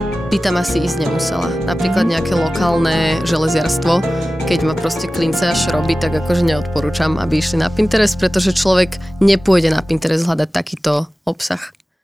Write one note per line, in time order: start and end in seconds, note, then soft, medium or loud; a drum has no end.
0.00 0.31 C3 medium
0.00 0.29 F3 medium
0.00 0.31 G#3 medium
0.00 0.31 C4 medium
0.00 0.30 F4 medium
0.11 0.64 A#1 loud
0.11 0.43 C#5 medium
0.11 0.43 C#6 medium
0.11 cowbell medium
0.11 claves medium
0.11 maracas soft
0.31 muted nylon-string guitar stroke medium
0.31 cowbell loud
0.31 maracas medium
0.49 0.67 A#3 soft
0.49 0.68 C#4 soft
0.49 0.80 F4 medium
0.49 0.68 F4 soft
0.49 0.80 F5 medium
0.49 0.81 F6 medium
0.49 maracas medium
0.67 1.55 C2 medium
0.67 0.86 F3 medium
0.67 0.86 A#3 medium
0.67 0.85 C#4 medium
0.67 0.85 F4 medium
0.67 cowbell medium
0.67 claves medium
0.67 maracas medium
0.86 1.02 G3 medium
0.86 1.05 A#3 soft
0.86 1.05 C#4 soft
0.86 1.04 F4 medium
0.86 1.02 G4 medium
0.86 1.02 G5 medium
0.86 cowbell medium
0.86 maracas soft
1.04 1.23 C3 medium
1.04 1.23 E3 medium
1.04 1.36 E3 medium
1.04 1.24 A#3 medium
1.04 1.23 C4 medium
1.04 1.36 E4 medium
1.04 1.22 E4 medium
1.04 1.36 E5 medium
1.04 cowbell loud
1.04 maracas medium
1.23 1.42 A#3 soft
1.23 1.42 C4 soft
1.23 1.41 E4 medium
1.42 1.79 C3 medium
1.42 1.79 E3 medium
1.42 1.73 G3 medium
1.42 1.78 A#3 medium
1.42 1.79 C4 medium
1.42 1.80 E4 medium
1.42 1.73 G4 medium
1.42 1.74 G5 medium
1.42 cowbell medium
1.42 claves medium
1.42 maracas medium
1.60 1.95 A#1 loud
1.60 maracas soft
1.79 1.95 F3 medium
1.79 1.95 F4 medium
1.79 1.95 F5 medium
1.79 muted nylon-string guitar stroke medium
1.79 cowbell loud
1.79 maracas medium
1.97 2.16 G1 medium
1.97 2.16 A#3 soft
1.97 2.28 C#4 medium
1.97 2.17 C#4 soft
1.97 2.16 F4 medium
1.97 2.29 C#5 medium
1.97 2.29 C#6 medium
1.97 claves medium
2.16 3.04 F1 medium
2.16 2.35 F3 medium
2.16 2.35 A#3 medium
2.16 2.36 C#4 medium
2.16 2.35 F4 medium
2.16 cowbell medium
2.16 maracas medium
2.35 2.66 F3 medium
2.35 2.55 A#3 soft
2.35 2.54 C#4 soft
2.35 2.66 F4 medium
2.35 2.54 F4 medium
2.35 2.66 F5 medium
2.35 cowbell medium
2.35 maracas soft
2.54 2.73 C3 medium
2.54 2.73 F3 medium
2.54 2.73 G#3 medium
2.54 2.73 C4 medium
2.54 2.72 F4 medium
2.54 cowbell loud
2.54 claves medium
2.54 maracas medium
2.72 2.92 G#3 soft
2.72 2.88 C4 medium
2.72 2.92 C4 soft
2.72 2.91 F4 medium
2.72 2.88 C5 medium
2.72 2.88 C6 medium
2.91 3.28 C3 medium
2.91 3.27 F3 medium
2.91 3.06 G#3 medium
2.91 3.28 G#3 medium
2.91 3.29 C4 medium
2.91 3.28 F4 medium
2.91 3.06 G#4 medium
2.91 3.07 G#5 medium
2.91 cowbell medium
2.91 maracas medium
3.09 3.61 A#1 loud
3.09 3.40 C#5 medium
3.09 3.41 C#6 medium
3.09 cowbell medium
3.09 claves medium
3.09 maracas soft
3.28 muted nylon-string guitar stroke medium
3.28 cowbell loud
3.28 maracas medium
3.46 3.64 A#3 soft
3.46 3.65 C#4 soft
3.46 3.65 F4 soft
3.46 3.78 F4 medium
3.46 3.78 F5 medium
3.46 3.78 F6 medium
3.46 maracas medium
3.65 4.52 C2 medium
3.65 3.83 F3 medium
3.65 3.83 A#3 medium
3.65 3.83 C#4 medium
3.65 3.82 F4 medium
3.65 cowbell medium
3.65 claves medium
3.65 maracas medium
3.83 3.99 G3 medium
3.83 4.02 A#3 soft
3.83 4.02 C#4 soft
3.83 4.02 F4 medium
3.83 3.99 G4 medium
3.83 4.00 G5 medium
3.83 cowbell medium
3.83 maracas soft
4.02 4.20 C3 medium
4.02 4.33 E3 medium
4.02 4.21 E3 medium
4.02 4.21 A#3 medium
4.02 4.21 C4 medium
4.02 4.33 E4 medium
4.02 4.20 E4 medium
4.02 4.33 E5 medium
4.02 cowbell loud
4.02 maracas medium
4.21 4.39 A#3 soft
4.21 4.39 C4 soft
4.21 4.39 E4 soft
4.21 maracas medium
4.39 4.76 C3 medium
4.39 4.76 E3 medium
4.39 4.70 G3 medium
4.39 4.76 A#3 medium
4.39 4.76 C4 medium
4.39 4.77 E4 medium
4.39 4.70 G4 medium
4.39 4.70 G5 medium
4.39 cowbell medium
4.39 claves medium
4.39 maracas medium
4.58 5.10 A#1 loud
4.58 high bongo medium
4.58 maracas soft
4.77 4.92 F3 medium
4.77 4.92 F4 medium
4.77 4.93 F5 medium
4.77 muted nylon-string guitar stroke medium
4.77 cowbell loud
4.77 high bongo medium
4.77 maracas medium
4.95 5.13 A#3 soft
4.95 5.26 C#4 medium
4.95 5.13 C#4 soft
4.95 5.13 F4 medium
4.95 5.26 C#5 medium
4.95 5.26 C#6 medium
4.95 low bongo medium
4.95 claves medium
4.95 maracas medium
5.13 5.47 F1 medium
5.13 5.31 F3 medium
5.13 5.32 A#3 medium
5.13 5.32 C#4 medium
5.13 5.30 F4 medium
5.13 cowbell medium
5.13 low bongo medium
5.13 maracas medium
5.32 5.48 F3 medium
5.32 5.51 A#3 soft
5.32 5.50 F4 soft
5.32 5.48 F4 medium
5.32 5.48 F5 medium
5.32 cowbell medium
5.32 low bongo medium
5.32 maracas soft
5.50 9.93 F1 loud
5.50 9.97 F2 medium
5.50 9.97 C3 medium
5.50 9.93 F3 medium
5.50 9.98 F3 medium
5.50 9.98 G#3 medium
5.50 9.93 C4 medium
5.50 9.98 C4 medium
5.50 9.93 F4 medium
5.50 9.98 F4 medium
5.50 9.93 G#4 medium
5.50 9.93 C5 medium
5.50 9.93 F5 loud
5.50 low bongo loud
5.50 claves loud
5.50 maracas loud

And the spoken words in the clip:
by tam asi ísť nemusela. Napríklad mm-hmm. nejaké lokálne železiarstvo, keď ma proste klince až robí, tak akože neodporúčam, aby išli na Pinterest, pretože človek nepôjde na Pinterest hľadať takýto obsah.